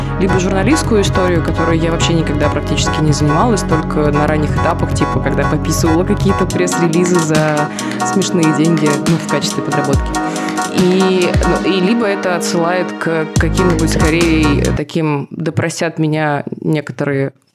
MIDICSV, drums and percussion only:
0, 0, Header, 1, 2, 480
1, 0, Start_track
1, 0, Key_signature, 5, "minor"
1, 0, Tempo, 428571
1, 1523, Time_signature, 4, 2, 24, 8
1, 16539, End_track
2, 0, Start_track
2, 0, Title_t, "Drums"
2, 81, Note_on_c, 9, 42, 50
2, 193, Note_off_c, 9, 42, 0
2, 328, Note_on_c, 9, 63, 82
2, 440, Note_off_c, 9, 63, 0
2, 563, Note_on_c, 9, 42, 73
2, 675, Note_off_c, 9, 42, 0
2, 701, Note_on_c, 9, 63, 59
2, 813, Note_off_c, 9, 63, 0
2, 943, Note_on_c, 9, 62, 62
2, 1043, Note_on_c, 9, 42, 71
2, 1055, Note_off_c, 9, 62, 0
2, 1155, Note_off_c, 9, 42, 0
2, 1184, Note_on_c, 9, 63, 78
2, 1285, Note_on_c, 9, 64, 84
2, 1296, Note_off_c, 9, 63, 0
2, 1397, Note_off_c, 9, 64, 0
2, 1431, Note_on_c, 9, 62, 49
2, 1517, Note_on_c, 9, 63, 91
2, 1524, Note_on_c, 9, 42, 72
2, 1543, Note_off_c, 9, 62, 0
2, 1629, Note_off_c, 9, 63, 0
2, 1636, Note_off_c, 9, 42, 0
2, 1655, Note_on_c, 9, 62, 67
2, 1657, Note_on_c, 9, 64, 72
2, 1767, Note_off_c, 9, 62, 0
2, 1769, Note_off_c, 9, 64, 0
2, 1905, Note_on_c, 9, 63, 63
2, 2003, Note_on_c, 9, 42, 51
2, 2017, Note_off_c, 9, 63, 0
2, 2115, Note_off_c, 9, 42, 0
2, 2145, Note_on_c, 9, 62, 38
2, 2243, Note_on_c, 9, 42, 48
2, 2248, Note_on_c, 9, 63, 90
2, 2257, Note_off_c, 9, 62, 0
2, 2290, Note_off_c, 9, 42, 0
2, 2290, Note_on_c, 9, 42, 60
2, 2323, Note_off_c, 9, 42, 0
2, 2323, Note_on_c, 9, 42, 76
2, 2360, Note_off_c, 9, 63, 0
2, 2435, Note_off_c, 9, 42, 0
2, 2483, Note_on_c, 9, 42, 76
2, 2595, Note_off_c, 9, 42, 0
2, 2626, Note_on_c, 9, 63, 57
2, 2717, Note_on_c, 9, 64, 76
2, 2738, Note_off_c, 9, 63, 0
2, 2829, Note_off_c, 9, 64, 0
2, 2964, Note_on_c, 9, 42, 75
2, 3076, Note_off_c, 9, 42, 0
2, 3107, Note_on_c, 9, 63, 82
2, 3204, Note_on_c, 9, 64, 78
2, 3219, Note_off_c, 9, 63, 0
2, 3316, Note_off_c, 9, 64, 0
2, 3445, Note_on_c, 9, 42, 74
2, 3447, Note_on_c, 9, 63, 80
2, 3557, Note_off_c, 9, 42, 0
2, 3559, Note_off_c, 9, 63, 0
2, 3581, Note_on_c, 9, 62, 60
2, 3586, Note_on_c, 9, 64, 73
2, 3683, Note_on_c, 9, 42, 77
2, 3693, Note_off_c, 9, 62, 0
2, 3698, Note_off_c, 9, 64, 0
2, 3795, Note_off_c, 9, 42, 0
2, 3816, Note_on_c, 9, 63, 65
2, 3923, Note_on_c, 9, 42, 53
2, 3928, Note_off_c, 9, 63, 0
2, 4035, Note_off_c, 9, 42, 0
2, 4159, Note_on_c, 9, 63, 86
2, 4163, Note_on_c, 9, 42, 47
2, 4210, Note_off_c, 9, 42, 0
2, 4210, Note_on_c, 9, 42, 64
2, 4244, Note_off_c, 9, 42, 0
2, 4244, Note_on_c, 9, 42, 76
2, 4271, Note_off_c, 9, 63, 0
2, 4356, Note_off_c, 9, 42, 0
2, 4404, Note_on_c, 9, 42, 79
2, 4516, Note_off_c, 9, 42, 0
2, 4540, Note_on_c, 9, 63, 64
2, 4652, Note_off_c, 9, 63, 0
2, 4795, Note_on_c, 9, 62, 63
2, 4883, Note_on_c, 9, 42, 79
2, 4907, Note_off_c, 9, 62, 0
2, 4995, Note_off_c, 9, 42, 0
2, 5028, Note_on_c, 9, 63, 85
2, 5113, Note_on_c, 9, 64, 92
2, 5124, Note_on_c, 9, 42, 52
2, 5140, Note_off_c, 9, 63, 0
2, 5225, Note_off_c, 9, 64, 0
2, 5236, Note_off_c, 9, 42, 0
2, 5272, Note_on_c, 9, 62, 51
2, 5362, Note_on_c, 9, 42, 80
2, 5366, Note_on_c, 9, 63, 92
2, 5384, Note_off_c, 9, 62, 0
2, 5474, Note_off_c, 9, 42, 0
2, 5478, Note_off_c, 9, 63, 0
2, 5499, Note_on_c, 9, 62, 67
2, 5511, Note_on_c, 9, 64, 83
2, 5602, Note_on_c, 9, 42, 80
2, 5611, Note_off_c, 9, 62, 0
2, 5623, Note_off_c, 9, 64, 0
2, 5714, Note_off_c, 9, 42, 0
2, 5747, Note_on_c, 9, 63, 56
2, 5844, Note_on_c, 9, 42, 54
2, 5859, Note_off_c, 9, 63, 0
2, 5956, Note_off_c, 9, 42, 0
2, 5978, Note_on_c, 9, 62, 38
2, 6082, Note_on_c, 9, 42, 50
2, 6089, Note_on_c, 9, 63, 77
2, 6090, Note_off_c, 9, 62, 0
2, 6130, Note_off_c, 9, 42, 0
2, 6130, Note_on_c, 9, 42, 66
2, 6163, Note_off_c, 9, 42, 0
2, 6163, Note_on_c, 9, 42, 79
2, 6201, Note_off_c, 9, 63, 0
2, 6275, Note_off_c, 9, 42, 0
2, 6323, Note_on_c, 9, 42, 80
2, 6435, Note_off_c, 9, 42, 0
2, 6475, Note_on_c, 9, 63, 64
2, 6563, Note_on_c, 9, 42, 53
2, 6563, Note_on_c, 9, 64, 79
2, 6587, Note_off_c, 9, 63, 0
2, 6675, Note_off_c, 9, 42, 0
2, 6675, Note_off_c, 9, 64, 0
2, 6802, Note_on_c, 9, 42, 82
2, 6914, Note_off_c, 9, 42, 0
2, 6943, Note_on_c, 9, 63, 82
2, 7042, Note_on_c, 9, 42, 54
2, 7044, Note_on_c, 9, 64, 86
2, 7055, Note_off_c, 9, 63, 0
2, 7154, Note_off_c, 9, 42, 0
2, 7156, Note_off_c, 9, 64, 0
2, 7185, Note_on_c, 9, 42, 36
2, 7283, Note_off_c, 9, 42, 0
2, 7283, Note_on_c, 9, 42, 81
2, 7395, Note_off_c, 9, 42, 0
2, 7522, Note_on_c, 9, 42, 79
2, 7634, Note_off_c, 9, 42, 0
2, 7764, Note_on_c, 9, 42, 55
2, 7876, Note_off_c, 9, 42, 0
2, 7904, Note_on_c, 9, 26, 49
2, 8003, Note_on_c, 9, 42, 49
2, 8016, Note_off_c, 9, 26, 0
2, 8049, Note_off_c, 9, 42, 0
2, 8049, Note_on_c, 9, 42, 66
2, 8083, Note_off_c, 9, 42, 0
2, 8083, Note_on_c, 9, 42, 81
2, 8195, Note_off_c, 9, 42, 0
2, 8241, Note_on_c, 9, 38, 115
2, 8241, Note_on_c, 9, 39, 90
2, 8241, Note_on_c, 9, 42, 84
2, 8353, Note_off_c, 9, 38, 0
2, 8353, Note_off_c, 9, 39, 0
2, 8353, Note_off_c, 9, 42, 0
2, 8382, Note_on_c, 9, 26, 48
2, 8482, Note_on_c, 9, 42, 54
2, 8494, Note_off_c, 9, 26, 0
2, 8594, Note_off_c, 9, 42, 0
2, 8723, Note_on_c, 9, 42, 82
2, 8835, Note_off_c, 9, 42, 0
2, 8864, Note_on_c, 9, 26, 50
2, 8962, Note_on_c, 9, 42, 54
2, 8976, Note_off_c, 9, 26, 0
2, 9074, Note_off_c, 9, 42, 0
2, 9104, Note_on_c, 9, 42, 37
2, 9203, Note_off_c, 9, 42, 0
2, 9203, Note_on_c, 9, 42, 77
2, 9315, Note_off_c, 9, 42, 0
2, 9442, Note_on_c, 9, 42, 78
2, 9554, Note_off_c, 9, 42, 0
2, 9685, Note_on_c, 9, 42, 52
2, 9797, Note_off_c, 9, 42, 0
2, 9827, Note_on_c, 9, 26, 48
2, 9925, Note_on_c, 9, 42, 49
2, 9939, Note_off_c, 9, 26, 0
2, 9971, Note_off_c, 9, 42, 0
2, 9971, Note_on_c, 9, 42, 65
2, 10004, Note_off_c, 9, 42, 0
2, 10004, Note_on_c, 9, 42, 78
2, 10116, Note_off_c, 9, 42, 0
2, 10162, Note_on_c, 9, 38, 126
2, 10162, Note_on_c, 9, 39, 92
2, 10162, Note_on_c, 9, 42, 77
2, 10274, Note_off_c, 9, 38, 0
2, 10274, Note_off_c, 9, 39, 0
2, 10274, Note_off_c, 9, 42, 0
2, 10304, Note_on_c, 9, 26, 50
2, 10401, Note_on_c, 9, 42, 54
2, 10416, Note_off_c, 9, 26, 0
2, 10513, Note_off_c, 9, 42, 0
2, 10545, Note_on_c, 9, 38, 36
2, 10644, Note_on_c, 9, 42, 80
2, 10657, Note_off_c, 9, 38, 0
2, 10756, Note_off_c, 9, 42, 0
2, 10884, Note_on_c, 9, 42, 53
2, 10996, Note_off_c, 9, 42, 0
2, 11026, Note_on_c, 9, 42, 36
2, 11123, Note_on_c, 9, 36, 125
2, 11124, Note_off_c, 9, 42, 0
2, 11124, Note_on_c, 9, 42, 76
2, 11235, Note_off_c, 9, 36, 0
2, 11236, Note_off_c, 9, 42, 0
2, 11364, Note_on_c, 9, 42, 77
2, 11476, Note_off_c, 9, 42, 0
2, 11602, Note_on_c, 9, 42, 52
2, 11714, Note_off_c, 9, 42, 0
2, 11745, Note_on_c, 9, 26, 51
2, 11843, Note_on_c, 9, 42, 49
2, 11857, Note_off_c, 9, 26, 0
2, 11890, Note_off_c, 9, 42, 0
2, 11890, Note_on_c, 9, 42, 63
2, 11922, Note_off_c, 9, 42, 0
2, 11922, Note_on_c, 9, 42, 78
2, 12034, Note_off_c, 9, 42, 0
2, 12083, Note_on_c, 9, 38, 127
2, 12083, Note_on_c, 9, 39, 91
2, 12083, Note_on_c, 9, 42, 79
2, 12195, Note_off_c, 9, 38, 0
2, 12195, Note_off_c, 9, 39, 0
2, 12195, Note_off_c, 9, 42, 0
2, 12224, Note_on_c, 9, 26, 52
2, 12324, Note_on_c, 9, 42, 52
2, 12336, Note_off_c, 9, 26, 0
2, 12436, Note_off_c, 9, 42, 0
2, 12563, Note_on_c, 9, 42, 78
2, 12675, Note_off_c, 9, 42, 0
2, 12702, Note_on_c, 9, 26, 53
2, 12703, Note_on_c, 9, 36, 116
2, 12801, Note_on_c, 9, 42, 52
2, 12814, Note_off_c, 9, 26, 0
2, 12815, Note_off_c, 9, 36, 0
2, 12913, Note_off_c, 9, 42, 0
2, 12943, Note_on_c, 9, 42, 35
2, 13055, Note_off_c, 9, 42, 0
2, 14963, Note_on_c, 9, 42, 81
2, 14964, Note_on_c, 9, 36, 125
2, 15075, Note_off_c, 9, 42, 0
2, 15076, Note_off_c, 9, 36, 0
2, 15204, Note_on_c, 9, 42, 83
2, 15316, Note_off_c, 9, 42, 0
2, 15346, Note_on_c, 9, 26, 59
2, 15445, Note_on_c, 9, 42, 57
2, 15458, Note_off_c, 9, 26, 0
2, 15557, Note_off_c, 9, 42, 0
2, 15585, Note_on_c, 9, 26, 75
2, 15684, Note_on_c, 9, 36, 106
2, 15684, Note_on_c, 9, 42, 53
2, 15697, Note_off_c, 9, 26, 0
2, 15731, Note_off_c, 9, 42, 0
2, 15731, Note_on_c, 9, 42, 66
2, 15764, Note_off_c, 9, 42, 0
2, 15764, Note_on_c, 9, 42, 85
2, 15796, Note_off_c, 9, 36, 0
2, 15876, Note_off_c, 9, 42, 0
2, 15925, Note_on_c, 9, 38, 122
2, 15925, Note_on_c, 9, 39, 98
2, 15925, Note_on_c, 9, 42, 85
2, 16037, Note_off_c, 9, 38, 0
2, 16037, Note_off_c, 9, 39, 0
2, 16037, Note_off_c, 9, 42, 0
2, 16165, Note_on_c, 9, 42, 55
2, 16277, Note_off_c, 9, 42, 0
2, 16404, Note_on_c, 9, 42, 85
2, 16516, Note_off_c, 9, 42, 0
2, 16539, End_track
0, 0, End_of_file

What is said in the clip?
либо журналистскую историю, которой я вообще никогда практически не занималась, только на ранних этапах, типа, когда пописывала какие-то пресс-релизы за смешные деньги, ну, в качестве подработки. И, ну, и либо это отсылает к каким-нибудь, скорее, таким, да простят меня некоторые